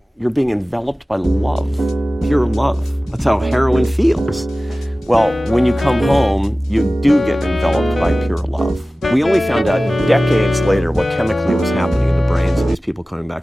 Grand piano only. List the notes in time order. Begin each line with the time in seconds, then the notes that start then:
1.24 G#3 C#4 F#4 B4
1.78 G#3 C#4 F#4 B4
2.21 G#3 C#4 F#4 B4
3.40 A#3 D#4 G#4 C#5
3.71 G#3 C#4 F#4 A#4
4.16 G#3 C#4 F#4 B4
5.99 G#3 C#4 F#4 A#4
6.77 G#3 C#4 F#4 A#4
7.73 A#2 D#4 G#4 B4
8.05 G#3 C#4 F#4 A#4
8.58 G#3 C#4 F#4 A#4
9.55 A3 D4 G#4 C#5
9.99 E3 A3 D4 G#4
11.48 F#3 B3 E4 A4
12.56 E3 A3 D4 G#4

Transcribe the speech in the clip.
you're being enveloped by love, pure love. That's how heroin feels. Well, when you come home, you do get enveloped by pure love we only found out decades later what chemically was happening in the brains of these people coming back